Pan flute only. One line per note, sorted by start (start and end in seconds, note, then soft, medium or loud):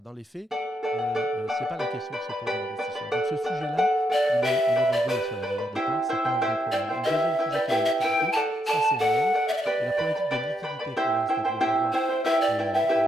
4.13 4.42 D5 medium
4.44 4.94 E5 medium
4.93 5.10 D5 medium
5.09 5.58 B4 medium
6.72 6.79 D5 medium
7.04 7.53 E5 medium
7.52 7.69 D5 medium
7.68 7.84 E5 medium
7.85 7.91 E5 medium
8.00 8.32 G5 medium
8.32 8.40 A5 medium
8.67 8.97 A5 medium
8.99 9.50 F#5 loud
9.48 9.55 E5 medium
9.54 9.58 D5 medium
9.54 9.62 E5 medium
9.62 10.58 D5 medium
11.92 12.23 C5 medium
12.24 12.42 E5 medium
12.41 12.75 D5 medium
12.74 13.07 E5 medium